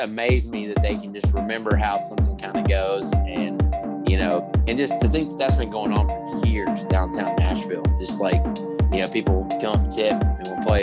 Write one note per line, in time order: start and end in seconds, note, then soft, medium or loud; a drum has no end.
0.29 10.79 F3 medium
0.29 10.79 D4 medium
0.29 4.10 F4 medium
0.29 kick loud
0.51 10.79 A#4 medium
0.51 high tom soft
0.59 4.40 G5 medium
0.76 kick loud
0.76 cowbell medium
0.89 high tom medium
1.24 kick loud
1.36 high tom soft
1.36 cowbell medium
1.71 kick loud
1.71 high tom medium
1.95 cowbell medium
2.18 kick loud
2.18 high tom soft
2.55 high tom medium
2.55 cowbell medium
2.65 kick loud
3.02 high tom soft
3.13 kick loud
3.13 cowbell medium
3.36 high tom medium
3.60 kick loud
3.73 cowbell medium
3.83 high tom soft
4.07 7.88 D4 medium
4.07 kick loud
4.20 high tom medium
4.31 cowbell medium
4.38 8.18 A#5 loud
4.54 kick loud
4.67 high tom soft
4.91 cowbell medium
5.02 kick loud
5.02 high tom medium
5.49 kick loud
5.49 high tom soft
5.49 cowbell medium
5.85 high tom medium
5.96 kick loud
6.09 cowbell medium
6.33 high tom soft
6.43 kick loud
6.67 high tom medium
6.67 cowbell medium
6.90 kick loud
7.14 high tom soft
7.27 cowbell medium
7.38 kick loud
7.51 high tom medium
7.85 10.79 F4 medium
7.85 kick loud
8.09 open hi-hat medium
8.09 high tom soft
8.15 10.79 G5 loud
8.32 kick loud
8.32 cowbell medium
8.45 high tom medium
8.56 open hi-hat medium
8.79 kick loud
8.92 high tom soft
8.92 cowbell medium
9.03 open hi-hat medium
9.27 kick loud
9.27 high tom medium
9.50 open hi-hat medium
9.50 cowbell medium
9.74 kick loud
9.74 high tom soft
9.98 open hi-hat medium
10.10 high tom medium
10.10 cowbell medium
10.21 kick loud
10.45 open hi-hat medium
10.58 high tom soft
10.68 kick loud
10.68 cowbell medium